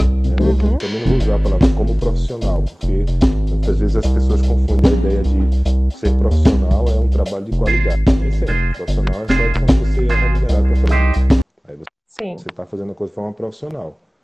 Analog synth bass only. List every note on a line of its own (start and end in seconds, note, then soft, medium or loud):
0.00 0.76 C2 medium
1.06 1.19 F1 loud
1.20 1.58 G#1 medium
1.61 1.99 G#1 loud
2.02 2.26 F1 loud
2.42 2.66 G1 medium
2.83 3.07 F1 loud
3.08 3.22 F1 medium
3.23 3.99 G#1 loud
4.04 4.66 C2 loud
4.70 4.83 C2 medium
4.84 5.22 A#1 medium
5.25 5.62 C2 loud
5.65 5.89 C2 medium
6.05 6.29 C2 loud
6.31 6.45 D#2 medium
6.46 7.22 C2 medium
7.52 7.65 F1 loud
7.66 8.04 G#1 medium
8.07 8.45 G#1 loud
8.48 8.71 F1 loud
8.88 9.12 G1 medium
9.28 9.52 F1 loud
9.55 9.68 F1 medium
9.69 10.45 G#1 loud
10.49 11.11 C2 loud
11.16 11.29 C2 medium
11.30 11.42 A#1 medium